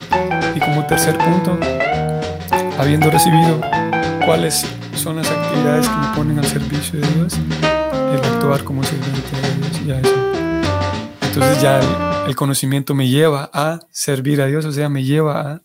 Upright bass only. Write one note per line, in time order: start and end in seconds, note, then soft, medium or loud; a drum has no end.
0.01 0.10 A1 medium
0.11 0.40 E2 medium
0.41 0.70 A1 medium
0.71 1.00 B1 medium
1.01 1.30 G1 medium
1.31 1.61 A1 medium
1.62 1.79 E2 medium
1.92 2.21 D#2 medium
2.22 2.51 F2 medium
2.52 2.81 G2 medium
2.82 3.11 F#2 medium
3.12 3.41 E2 medium
3.42 3.72 B2 medium
3.73 4.02 A2 medium
4.03 4.32 G2 medium
4.33 4.62 D2 medium
4.64 4.92 A#1 medium
4.93 5.10 G1 medium
5.13 muted upright bass stroke soft
5.23 5.52 A1 medium
5.54 5.83 B1 medium
5.83 6.12 C2 medium
6.13 6.42 A#1 medium
6.43 6.72 D2 medium
6.73 7.02 F2 medium
7.02 7.32 E2 loud
7.32 7.62 D#2 medium
7.63 7.92 C2 medium
7.92 8.22 D2 medium
8.23 8.52 A#1 medium
8.53 8.82 F#1 medium
8.83 9.12 A1 medium
9.14 9.42 B1 medium
9.44 9.72 A1 medium
9.73 10.02 G1 medium
10.04 10.32 B1 medium
10.33 10.62 E2 medium
10.63 10.91 F#2 medium
10.93 11.09 A2 medium
11.10 muted upright bass stroke soft
11.22 11.51 G2 loud
11.52 11.80 G#2 medium
11.81 12.10 F2 loud
12.10 12.31 G2 medium